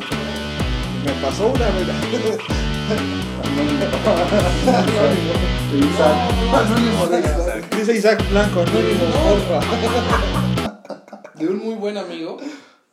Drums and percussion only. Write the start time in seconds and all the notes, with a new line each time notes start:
0.12 snare, ride
0.36 ride
0.60 kick, ride
0.83 ride
1.08 snare, ride
1.31 ride
1.43 snare
1.55 kick, ride
1.79 ride
2.02 snare, ride
2.27 ride
2.50 kick, ride
2.74 ride
2.98 snare, ride
3.22 ride
3.46 snare, ride
3.58 snare
3.69 snare, ride
3.81 snare
3.93 snare, ride
4.05 snare
4.17 snare, ride
4.28 snare
4.40 kick, open hi-hat, crash
4.52 snare
4.64 open hi-hat
4.87 snare, open hi-hat
5.11 open hi-hat
5.35 kick, open hi-hat
5.59 open hi-hat
5.82 snare, open hi-hat
6.06 open hi-hat
6.30 kick, open hi-hat
6.42 snare
6.54 open hi-hat
6.77 snare, open hi-hat
7.01 open hi-hat
7.24 kick, open hi-hat
7.48 open hi-hat
7.72 snare, open hi-hat
7.96 open hi-hat
8.20 kick, open hi-hat
8.32 snare
8.44 open hi-hat
8.67 snare, open hi-hat
8.91 open hi-hat
9.15 kick, open hi-hat
9.39 open hi-hat
9.62 snare, open hi-hat
9.86 open hi-hat
10.10 kick, open hi-hat
10.34 open hi-hat
10.58 snare, open hi-hat